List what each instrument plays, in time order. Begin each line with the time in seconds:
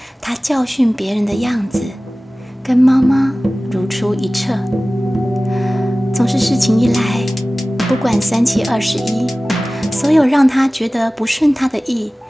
0.14 analog synth pad B3 G4 E5
1.32 high conga
1.74 high conga
3.02 high conga
3.44 high conga
3.54 analog synth pad F#5
4.72 high conga
5.15 high conga
6.41 high conga
6.85 high conga
6.94 analog synth pad E5, closed hi-hat
7.28 closed hi-hat
7.37 closed hi-hat
7.58 closed hi-hat
7.80 snare, closed hi-hat
8.13 closed hi-hat, high conga
8.22 closed hi-hat
8.34 closed hi-hat
8.55 high conga
8.65 closed hi-hat
8.98 closed hi-hat
9.07 closed hi-hat
9.29 closed hi-hat
9.50 snare, closed hi-hat
9.83 closed hi-hat, high conga
9.92 closed hi-hat
10.04 closed hi-hat